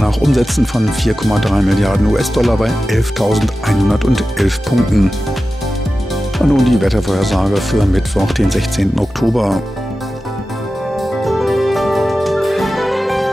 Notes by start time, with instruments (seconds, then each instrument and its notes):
Already playing: fm bass A1, synth stab A2 C4 E4 F4 A4 D5, ambient pad D4 E5 A5, string machine G5 G6
0.00 kick, ride
0.14 closed hi-hat
0.24 fm bass A1, synth stab A2 C4 E4 F4 A4 D5, kick, open hi-hat, ride
0.39 closed hi-hat
0.49 kick, snare, clap, ride
0.63 closed hi-hat, ride
0.74 open hi-hat, ride
0.88 fm bass A1, synth stab A2 C4 E4 G4 A4 E5, closed hi-hat
0.98 ambient pad G4, kick, ride, tambourine
1.12 ambient pad C5, closed hi-hat
1.22 open hi-hat, tambourine, high conga
1.36 fm bass A1, synth stab A2 C4 E4 G4 A4 C5, closed hi-hat, ride, tambourine
1.47 kick, snare, clap, ride, tambourine
1.61 snare, closed hi-hat
1.71 fm bass A1, synth stab A2 C4 E4 G4 A4 C5, open hi-hat, ride, tambourine
1.85 closed hi-hat, tambourine
1.95 fm bass A1, synth stab A2 C4 E4 G4 A4 D5, kick, ride, tambourine
2.09 closed hi-hat, high conga
2.20 fm bass A1, synth stab A2 C4 E4 G4 A4 C5, open hi-hat, ride, tambourine
2.33 snare, closed hi-hat, tambourine
2.44 fm bass A1, synth stab A2 C4 E4 G4 A4 B4, kick, snare, clap, ride, tambourine
2.58 closed hi-hat, high conga
2.69 fm bass A1, synth stab A2 C4 E4 G4 A4 C5, open hi-hat, ride, tambourine
2.83 closed hi-hat, tambourine
2.93 kick, ride, tambourine
3.07 closed hi-hat
3.18 open hi-hat, ride, tambourine, high conga
3.32 fm bass A1, synth stab A2 C4 E4 G4 A4 E5, closed hi-hat, tambourine
3.42 kick, snare, clap, ride, tambourine
3.56 snare, closed hi-hat
3.66 fm bass A1, synth stab A2 C4 E4 G4 A4 D5, clap, open hi-hat, ride, tambourine
3.80 closed hi-hat, tambourine
3.90 kick, ride, tambourine
4.05 closed hi-hat, high conga
4.15 fm bass A1, synth stab A2 C4 E4 G4 A4 D5, kick, open hi-hat, ride, tambourine
4.29 closed hi-hat, tambourine
4.39 kick, snare, clap, ride, tambourine
4.54 closed hi-hat, ride
4.64 open hi-hat, ride, tambourine
4.78 fm bass G1, synth stab G3 C4 D4 F4 G4 E5, closed hi-hat, tambourine
4.87 ambient pad F3, kick, ride, tambourine
5.02 closed hi-hat
5.12 open hi-hat, tambourine, high conga
5.27 fm bass G1, synth stab G3 C4 D4 F4 G4 C5, closed hi-hat, ride, tambourine
5.37 kick, snare, clap, ride, tambourine
5.51 snare, closed hi-hat
5.61 fm bass G1, synth stab G3 C4 D4 F4 G4 C5, open hi-hat, ride, tambourine
5.75 ambient pad G5, closed hi-hat, tambourine
5.85 fm bass G1, synth stab G3 C4 D4 F4 G4 D5, kick, ride, tambourine
5.99 closed hi-hat, high conga
6.10 fm bass G1, synth stab G3 C4 D4 F4 G4 C5, open hi-hat, ride, tambourine
6.24 snare, closed hi-hat, tambourine
6.34 fm bass G1, synth stab G3 C4 D4 F4 G4 B4, kick, snare, clap, ride, tambourine
6.48 closed hi-hat, high conga
6.59 fm bass G1, synth stab A2 C4 D4 F4 G4 C5, open hi-hat, ride, tambourine
6.73 closed hi-hat, tambourine
6.83 kick, ride, tambourine
6.97 closed hi-hat
7.07 open hi-hat, ride, tambourine, high conga
7.22 fm bass A1, synth stab A2 C4 E4 F4 A4 E5, closed hi-hat, tambourine
7.32 kick, snare, clap, ride, tambourine
7.38 ambient pad E5
7.46 snare, closed hi-hat, tambourine
7.56 fm bass A1, synth stab A2 C4 E4 F4 A4 D5, clap, open hi-hat, ride, tambourine
7.71 ambient pad A5, closed hi-hat, tambourine
7.80 kick, snare, ride, tambourine
7.95 closed hi-hat, high conga
8.05 kick, open hi-hat, ride, tambourine
8.19 fm bass A1, synth stab A2 C4 E4 F4 A4 C5, snare, closed hi-hat, ride, tambourine
8.30 kick, clap, tambourine
8.43 fm bass A1, synth stab A2 C4 E4 F4 A4 E5, closed hi-hat, ride, tambourine
8.54 snare, open hi-hat, ride, tambourine
8.68 snare, closed hi-hat, ride, tambourine
8.78 ambient pad G4, string machine A5 A6, tambourine, sub drop
9.03 tambourine
9.17 synth stab A2 C4 E4 G4 A4 C5, tambourine
9.27 tambourine
9.42 ambient pad C5
9.52 synth stab A2 C4 E4 G4 A4 C5, tambourine
9.66 tambourine
9.76 synth stab A2 C4 E4 G4 A4 D5, tambourine
9.90 high conga
10.00 synth stab A2 C4 E4 G4 A4 C5, tambourine
10.15 tambourine
10.25 synth stab A2 C4 E4 G4 A4 B4, tambourine
10.38 high conga
10.49 synth stab A2 C4 E4 G4 A4 C5, tambourine
10.64 tambourine
10.75 tambourine
10.97 tambourine, high conga
11.12 synth stab A2 C4 E4 G4 A4 E5, tambourine
11.22 tambourine
11.47 synth stab A2 C4 E4 G4 A4 D5, tambourine
11.61 tambourine
11.72 tambourine
11.85 high conga
11.95 synth stab A2 C4 E4 G4 A4 D5, tambourine
12.09 tambourine
12.20 tambourine
12.44 tambourine
12.58 synth stab G3 C4 D4 F4 G4 E5, tambourine
12.69 tambourine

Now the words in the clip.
nach Umsätzen von 4,3 Milliarden US-Dollar bei 11.111 Punkten. Und nun die Wettervorhersage für Mittwoch, den 16. Oktober.